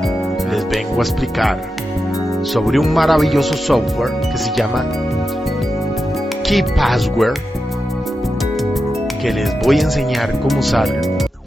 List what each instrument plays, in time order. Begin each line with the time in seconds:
Already playing: fretless electric bass F#2, analog synth pad C#5 F#5 A#5
0.02 tine electric piano G#3 C#4 E4 F#4 A#4, vibraphone C#5, kick, shaker
0.23 shaker
0.38 fretless electric bass F#2, vibraphone A#4, shaker
0.58 high bongo, shaker
0.74 finger snap, shaker
0.91 fretless electric bass E2, shaker
1.09 kick, shaker
1.28 shaker
1.44 fretless electric bass F#2, kick, shaker
1.63 shaker
1.76 tine electric piano G#3 C#4 E4 F#4 C#5, finger snap, mid tom, shaker
1.96 fretless electric bass F#2, high bongo, shaker
2.14 vibraphone G#4, shaker
2.32 shaker
2.49 shaker
2.66 fretless electric bass D#2, high bongo, shaker
2.81 tine electric piano A#3 C#4 D#4 F#4 A#4, vibraphone A#4, analog synth pad C#5 F#5 A#5 D#6, kick, shaker
3.03 shaker
3.17 fretless electric bass D#2, vibraphone C#5, mid tom, shaker
3.36 high bongo, shaker
3.53 finger snap, shaker
3.71 fretless electric bass C#2, shaker
3.87 kick, high bongo, shaker
4.07 vibraphone C#5, shaker
4.22 fretless electric bass D#2, vibraphone F#5, kick, shaker
4.40 high bongo, shaker
4.58 finger snap, mid tom, shaker
4.74 fretless electric bass D#2, tine electric piano A#3 C#4 D#4 F#4 A#4, vibraphone D#5, shaker
4.91 vibraphone C#5, high bongo, shaker
5.11 mid tom, shaker
5.28 shaker
5.45 fretless electric bass G#1, vibraphone B4, shaker
5.60 tine electric piano G#3 C#4 D#4 F#4 G#4, vibraphone C#5, analog synth pad G#5, kick, shaker
5.81 shaker
5.97 fretless electric bass G#1, mid tom, shaker
6.15 vibraphone C#5, high bongo, shaker
6.32 finger snap, shaker
6.50 fretless electric bass F#1, shaker
6.66 vibraphone B4, kick, high bongo, shaker
6.85 shaker
7.00 fretless electric bass B1, analog synth pad B4, kick, shaker
7.20 shaker
7.36 finger snap, kick, mid tom, shaker
7.54 fretless electric bass B1, high bongo, shaker
7.72 shaker
7.90 shaker
8.05 tine electric piano G#3 C#4 D#4 F#4 B4, shaker
8.23 fretless electric bass B1, high bongo, shaker
8.39 analog synth pad C#3 E3 G#3 B3, tine electric piano G#3 B3 C#4 E4 B4, harp B3, vibraphone G#4, kick, closed hi-hat, shaker
8.59 closed hi-hat, mid tom, shaker
8.75 fretless electric bass C#2, shaker
8.95 vibraphone E5, shaker
9.10 finger snap, closed hi-hat, mid tom, shaker
9.29 fretless electric bass B1, shaker
9.45 harp B3, vibraphone D#5, kick, shaker
9.63 closed hi-hat, mid tom, shaker
9.80 fretless electric bass C#2, kick, closed hi-hat, shaker
9.99 shaker
10.15 finger snap, mid tom, shaker
10.32 fretless electric bass C#2, tine electric piano G#3 C#4 D#4 E4 B4, shaker
10.50 harp B3, closed hi-hat, shaker
10.68 closed hi-hat, mid tom, shaker
10.85 analog synth pad F#3 A#3, vibraphone C#5, shaker
11.03 fretless electric bass F#2, closed hi-hat, shaker
11.18 tine electric piano G#3 C#4 E4 F#4 A#4, vibraphone C#5, kick, closed hi-hat, mid tom, shaker